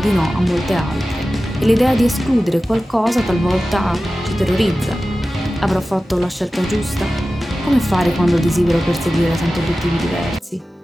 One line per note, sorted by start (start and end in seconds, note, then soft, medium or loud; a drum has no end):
0.02 0.24 C#1 medium
0.02 0.24 C#2 medium
0.02 0.24 G#2 medium
0.02 0.25 C#3 loud
0.02 0.49 F4 loud
0.02 kick medium
0.02 open hi-hat medium
0.25 0.45 C#1 medium
0.25 0.43 C#2 medium
0.25 0.43 G#2 medium
0.25 kick loud
0.47 snare loud
0.47 open hi-hat medium
0.51 0.92 C#4 medium
0.56 0.78 F1 medium
0.56 0.77 F2 medium
0.56 0.78 C3 loud
0.56 0.79 F3 loud
0.56 kick medium
0.77 1.00 C#1 medium
0.77 0.96 C#2 medium
0.77 0.97 G#2 medium
0.77 kick medium
0.91 1.59 C#4 medium
0.91 open hi-hat medium
1.01 1.11 C#1 medium
1.01 1.12 C#2 medium
1.01 1.12 G#2 loud
1.01 kick loud
1.11 1.21 F1 medium
1.11 1.22 F2 medium
1.11 1.23 C3 loud
1.11 kick medium
1.22 1.43 C#1 medium
1.22 1.41 C#2 medium
1.22 1.41 G#2 medium
1.22 kick medium
1.33 snare loud
1.33 open hi-hat medium
1.44 1.54 C#1 medium
1.44 1.54 C#2 medium
1.44 1.54 G#2 medium
1.44 kick medium
1.55 1.75 C#1 medium
1.55 1.73 C#2 medium
1.55 1.73 G#2 medium
1.55 kick medium
1.59 1.78 B3 medium
1.77 2.25 C#4 medium
1.77 kick loud
1.77 open hi-hat soft
1.87 1.97 G#1 loud
1.87 1.97 G#2 medium
1.87 1.98 D#3 medium
1.87 kick medium
1.97 2.08 C#1 medium
1.97 2.08 C#2 medium
1.97 2.09 G#2 medium
1.97 kick medium
2.08 2.29 C#1 medium
2.08 2.27 C#2 medium
2.08 2.27 G#2 medium
2.08 kick medium
2.19 snare loud
2.19 open hi-hat medium
2.25 2.40 B3 medium
2.64 kick loud
2.64 open hi-hat medium
2.76 muted distorted electric guitar stroke medium
2.76 muted fingered electric bass stroke soft
3.07 3.48 F4 medium
3.07 snare loud
3.07 open hi-hat medium
3.18 3.28 C#1 medium
3.18 3.28 C#2 medium
3.18 3.28 G#2 medium
3.18 kick loud
3.29 3.49 C#1 medium
3.29 3.47 C#2 medium
3.29 3.47 G#2 medium
3.29 kick medium
3.49 3.71 C#1 medium
3.49 3.71 C#2 medium
3.49 3.71 G#2 loud
3.49 3.72 C#3 medium
3.49 3.90 F4 medium
3.49 kick loud
3.49 crash medium
3.72 3.93 C#1 medium
3.72 3.90 C#2 medium
3.72 3.90 G#2 medium
3.72 kick medium
3.90 4.31 G#4 loud
3.90 open hi-hat medium
3.95 snare loud
4.04 4.25 F1 medium
4.04 4.25 F2 medium
4.04 4.25 C3 medium
4.04 4.26 F3 medium
4.04 kick medium
4.26 4.47 C#1 medium
4.26 4.44 C#2 medium
4.26 4.44 G#2 medium
4.26 kick medium
4.32 4.52 G#4 medium
4.38 open hi-hat medium
4.48 4.58 C#1 medium
4.48 4.58 C#2 medium
4.48 4.59 G#2 loud
4.48 kick loud
4.52 4.76 A4 loud
4.59 4.69 F1 medium
4.59 4.69 F2 medium
4.59 4.70 C3 loud
4.59 kick medium
4.69 4.90 C#1 medium
4.69 4.87 C#2 soft
4.69 4.87 G#2 medium
4.69 kick medium
4.76 5.23 G#4 loud
4.81 snare loud
4.81 open hi-hat medium
4.91 5.01 C#1 medium
4.91 5.01 C#2 medium
4.91 5.01 G#2 medium
4.91 kick medium
5.02 5.23 C#1 medium
5.02 5.20 C#2 medium
5.02 5.20 G#2 medium
5.02 kick medium
5.22 5.63 C#4 medium
5.22 kick loud
5.22 open hi-hat medium
5.34 5.45 G#1 medium
5.34 5.45 G#2 medium
5.34 5.46 D#3 loud
5.34 kick medium
5.45 5.55 C#1 medium
5.45 5.56 C#2 medium
5.45 5.56 G#2 medium
5.45 kick medium
5.55 5.76 C#1 medium
5.55 5.74 C#2 medium
5.55 5.74 G#2 medium
5.55 kick medium
5.67 snare loud
5.67 open hi-hat medium
6.10 kick loud
6.10 open hi-hat medium
6.20 muted fingered electric bass stroke soft
6.20 muted distorted electric guitar stroke medium
6.53 6.98 C#4 loud
6.53 snare loud
6.53 open hi-hat medium
6.64 6.74 C#1 medium
6.64 6.73 C#2 medium
6.64 6.74 G#2 loud
6.64 kick loud
6.75 6.95 C#1 medium
6.75 6.92 C#2 medium
6.75 6.93 G#2 medium
6.75 kick medium
6.96 7.17 C#1 medium
6.96 7.18 C#2 medium
6.96 7.18 G#2 loud
6.96 7.19 C#3 loud
6.96 7.38 F4 loud
6.96 kick loud
6.96 open hi-hat medium
7.18 7.39 C#1 medium
7.18 7.37 C#2 medium
7.18 7.36 G#2 medium
7.18 kick medium
7.41 7.81 C#4 medium
7.41 snare loud
7.41 open hi-hat medium
7.49 7.71 F1 medium
7.49 7.71 F2 medium
7.49 7.72 C3 loud
7.49 7.72 F3 loud
7.49 kick loud
7.73 7.93 C#1 medium
7.73 7.90 C#2 medium
7.73 7.90 G#2 medium
7.73 kick medium
7.83 8.23 C#4 medium
7.83 open hi-hat medium
7.94 8.05 C#1 medium
7.94 8.05 C#2 loud
7.94 8.05 G#2 loud
7.94 kick loud
8.05 8.15 F1 medium
8.05 8.15 F2 medium
8.05 8.16 C3 medium
8.05 kick medium
8.16 8.36 C#1 medium
8.16 8.33 C#2 medium
8.16 8.34 G#2 medium
8.16 kick medium
8.27 8.48 C#4 medium
8.27 snare loud
8.27 open hi-hat medium
8.37 8.48 C#1 medium
8.37 8.45 C#2 medium
8.37 8.45 G#2 medium
8.37 kick medium
8.46 8.69 C#1 medium
8.46 8.65 C#2 medium
8.46 8.65 G#2 medium
8.46 8.56 B3 medium
8.46 kick medium
8.51 8.67 C#2 medium
8.51 8.68 G#2 medium
8.68 8.80 F#1 medium
8.68 8.79 F#2 medium
8.68 8.79 C#3 loud
8.68 9.32 C#4 medium
8.68 kick loud
8.68 open hi-hat medium
8.72 8.81 F#2 medium
8.72 8.82 C#3 loud
8.79 9.11 F1 medium
8.79 9.12 F2 medium
8.79 9.12 C3 medium
8.79 9.12 F3 medium
8.79 kick medium
9.13 9.34 C#1 medium
9.13 9.34 C#2 medium
9.13 9.35 G#2 loud
9.13 9.35 C#3 loud
9.13 snare loud
9.13 open hi-hat medium
9.34 9.45 D1 medium
9.34 9.45 D2 medium
9.34 9.45 A2 loud
9.34 kick loud
9.46 9.56 B1 medium
9.46 9.55 B2 medium
9.46 9.57 F#3 medium
9.46 kick medium
9.56 9.67 C#1 medium
9.56 9.67 C#2 loud
9.56 9.67 G#2 loud
9.56 kick loud
9.56 open hi-hat medium
9.67 9.77 D1 medium
9.67 9.77 D2 medium
9.67 9.78 A2 loud
9.67 kick medium
9.77 9.98 C#1 medium
9.77 9.99 C#2 loud
9.77 10.00 G#2 medium
9.77 10.00 C#3 medium
9.77 kick medium
9.99 10.10 D1 medium
9.99 10.10 D2 loud
9.99 10.10 A2 loud
9.99 snare loud
9.99 open hi-hat medium
10.11 10.21 A1 medium
10.11 10.21 A2 medium
10.11 10.21 E3 medium
10.22 10.32 C#1 medium
10.22 10.32 C#2 medium
10.22 10.32 G#2 medium
10.22 snare medium
10.32 10.39 D1 medium
10.32 10.39 D2 medium
10.32 10.39 A2 medium
10.32 snare medium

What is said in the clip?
di no a molte altre e l'idea di escludere qualcosa talvolta ci terrorizza. Avrò fatto la scelta giusta? Come fare quando desidero perseguire tanti obiettivi diversi?